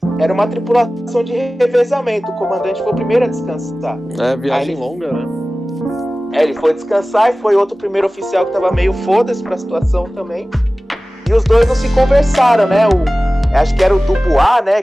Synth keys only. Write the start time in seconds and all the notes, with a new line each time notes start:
0.03 F3 A3
0.07 C4 D4
0.11 A4
2.23 E5 A5
2.43 C5 F5
2.60 A4 D5
2.79 G4 C5
2.92 E3 A#3
2.96 C4 D4
3.00 A4
5.11 E3 A#3 C4 D4
5.15 A#4
5.81 A#3
5.85 C#4
5.89 F4
8.22 F4 A#4
8.38 G4 C5
8.58 F4 A#4
8.70 G3 A#3
8.75 C4 F4
8.79 A4
11.61 F3 A3 C4 D4
11.66 A4
11.98 F3 A3 C4 D4
12.02 G4
12.70 F3 A3 C4 D4
12.74 A4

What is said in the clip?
era uma tripulação de revezamento. O comandante foi o primeiro a descansar. É, viagem ele... longa, né? É, ele foi descansar e foi outro primeiro oficial que tava meio foda-se pra situação também. e os dois não se conversaram, né? O, acho que era o Dubois, né?